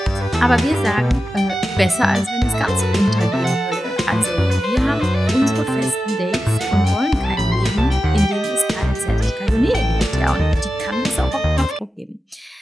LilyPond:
<<
  \new Staff \with { instrumentName = "Soprano saxophone" } { \time 9/8 \key a \dorian \tempo 4. = 76 d''16 b'16 a'8 b'16 g'8 r8. g''16 fis''8. e''8 d''16 fis''16~ | fis''16 e''16 c''16 b'16 c''8 d''16 e''16 fis''8 a'16 b'16 c''8 d''8 b'16 c''16 | d''16 e''16 c''16 d''16 e''8 r4. e''8 fis''8 g''8~ | g''16 a''16 b''16 c'''16 b''16 a''16 g''16 fis''16 g''16 ees''4 r4 r16 |
r8 g''8 d''8. ees''16 d''8. c''16 d''8 ees''8 c''16 d''16 | }
  \new Staff \with { instrumentName = "Alto saxophone" } { \time 9/8 \key a \dorian g'1 r8 | a'2~ a'8 b'2~ | b'4 a'2. r8 | g'1 b'8 |
a'1 r8 | }
  \new Staff \with { instrumentName = "Analog synth bass" } { \clef bass \time 9/8 \key a \dorian g,8 e,8. g,8 b,8 r4 g,16 r16 g,8 r16 | a,8 fis,8. a,8 c8 r4 a,16 r16 fis,8 r16 | a,8 fis,8. a,8 c8 r4 a,16 r16 fis,8 r16 | c,8 a,,8. c,8 ees,8 r4 c,16 r16 a,,8 r16 |
c,8 a,,8. c,8 ees,8 r4 c,16 r16 ees,8 r16 | }
  \new DrumStaff \with { instrumentName = "Drums" } \drummode { \time 9/8 <hh bd>8 <hh sn>8 <hh sn>8 hh8 <hh bd>8 hh8 <hh sn>8 hh8 hh8 | <hh bd>8 hh8 <hh sn>8 hh8 hh8 hh8 <hh sn>8 hh8 hh8 | <hh bd>8 hh8 <hh sn>8 hh8 hh8 hh8 <hh sn>8 <hh sn>8 hh8 | <hh bd>8 hh8 <hh sn>8 hh8 hh8 hh8 <hh sn>8 hh8 hh8 |
<hh bd>8 hh8 <hh sn>8 hh8 <hh bd>8 hh8 <hh sn>8 hh8 hh8 | }
>>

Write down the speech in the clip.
Aber wir sagen, äh, besser als wenn es ganz untergehen würde. Also wir haben unsere festen Dates und wollen kein Leben, in dem es keine Zärtlichkeit und Nähe gibt. Ja, und die kann es auch auf Knopfdruck geben.